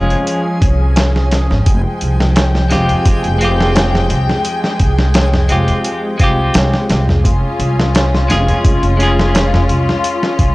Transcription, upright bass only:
0, 0, Header, 1, 2, 480
1, 0, Start_track
1, 0, Key_signature, -4, "minor"
1, 0, Tempo, 697674
1, 1148, Time_signature, 4, 2, 24, 8
1, 7256, End_track
2, 0, Start_track
2, 0, Title_t, "Upright bass"
2, 0, Program_c, 0, 32
2, 0, Note_on_c, 0, 29, 100
2, 76, Note_on_c, 0, 41, 79
2, 86, Note_off_c, 0, 29, 0
2, 175, Note_off_c, 0, 41, 0
2, 427, Note_on_c, 0, 36, 95
2, 1009, Note_off_c, 0, 36, 0
2, 1035, Note_on_c, 0, 32, 94
2, 1135, Note_off_c, 0, 32, 0
2, 1147, Note_on_c, 0, 29, 93
2, 1258, Note_off_c, 0, 29, 0
2, 1390, Note_on_c, 0, 36, 88
2, 1847, Note_off_c, 0, 36, 0
2, 1871, Note_on_c, 0, 29, 97
2, 1997, Note_on_c, 0, 41, 77
2, 2007, Note_off_c, 0, 29, 0
2, 2095, Note_off_c, 0, 41, 0
2, 2105, Note_on_c, 0, 29, 76
2, 2217, Note_off_c, 0, 29, 0
2, 2239, Note_on_c, 0, 29, 88
2, 2808, Note_off_c, 0, 29, 0
2, 2829, Note_on_c, 0, 36, 96
2, 2939, Note_off_c, 0, 36, 0
2, 3303, Note_on_c, 0, 36, 96
2, 3763, Note_off_c, 0, 36, 0
2, 3784, Note_on_c, 0, 29, 100
2, 3911, Note_on_c, 0, 41, 85
2, 3921, Note_off_c, 0, 29, 0
2, 4012, Note_off_c, 0, 41, 0
2, 4268, Note_on_c, 0, 36, 78
2, 4480, Note_off_c, 0, 36, 0
2, 4505, Note_on_c, 0, 36, 103
2, 4617, Note_off_c, 0, 36, 0
2, 4744, Note_on_c, 0, 36, 97
2, 4959, Note_off_c, 0, 36, 0
2, 4989, Note_on_c, 0, 29, 95
2, 5099, Note_off_c, 0, 29, 0
2, 5224, Note_on_c, 0, 36, 95
2, 5684, Note_off_c, 0, 36, 0
2, 5709, Note_on_c, 0, 29, 100
2, 5833, Note_on_c, 0, 41, 80
2, 5844, Note_off_c, 0, 29, 0
2, 5934, Note_off_c, 0, 41, 0
2, 5949, Note_on_c, 0, 29, 87
2, 6059, Note_off_c, 0, 29, 0
2, 6073, Note_on_c, 0, 29, 90
2, 6645, Note_off_c, 0, 29, 0
2, 6670, Note_on_c, 0, 36, 93
2, 6780, Note_off_c, 0, 36, 0
2, 7152, Note_on_c, 0, 36, 91
2, 7256, Note_off_c, 0, 36, 0
2, 7256, End_track
0, 0, End_of_file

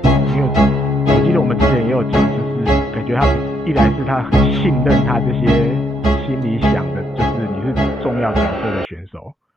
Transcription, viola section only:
0, 0, Header, 1, 2, 480
1, 0, Start_track
1, 0, Tempo, 1056338
1, 20, Time_signature, 4, 2, 24, 8
1, 1461, Tempo, 1125704
1, 2421, Tempo, 1151631
1, 3832, End_track
2, 0, Start_track
2, 0, Title_t, "Viola section"
2, 0, Program_c, 0, 48
2, 21, Note_on_c, 0, 61, 50
2, 57, Note_off_c, 0, 61, 0
2, 256, Note_on_c, 0, 61, 48
2, 292, Note_off_c, 0, 61, 0
2, 492, Note_on_c, 0, 61, 54
2, 529, Note_off_c, 0, 61, 0
2, 732, Note_on_c, 0, 61, 53
2, 769, Note_off_c, 0, 61, 0
2, 975, Note_on_c, 0, 61, 54
2, 1011, Note_off_c, 0, 61, 0
2, 1219, Note_on_c, 0, 61, 46
2, 1255, Note_off_c, 0, 61, 0
2, 1463, Note_on_c, 0, 61, 49
2, 1497, Note_off_c, 0, 61, 0
2, 1697, Note_on_c, 0, 61, 48
2, 1731, Note_off_c, 0, 61, 0
2, 1939, Note_on_c, 0, 61, 47
2, 1973, Note_off_c, 0, 61, 0
2, 2178, Note_on_c, 0, 61, 36
2, 2212, Note_off_c, 0, 61, 0
2, 2422, Note_on_c, 0, 61, 44
2, 2455, Note_off_c, 0, 61, 0
2, 2664, Note_on_c, 0, 61, 34
2, 2697, Note_off_c, 0, 61, 0
2, 2903, Note_on_c, 0, 61, 39
2, 2937, Note_off_c, 0, 61, 0
2, 3145, Note_on_c, 0, 61, 35
2, 3178, Note_off_c, 0, 61, 0
2, 3386, Note_on_c, 0, 61, 36
2, 3420, Note_off_c, 0, 61, 0
2, 3625, Note_on_c, 0, 61, 38
2, 3659, Note_off_c, 0, 61, 0
2, 3832, End_track
0, 0, End_of_file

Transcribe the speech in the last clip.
因为我记得我们之前也有讲，就是感觉他比一来是他信任他这些心里想的，就是你是重要角色的选手，嗯、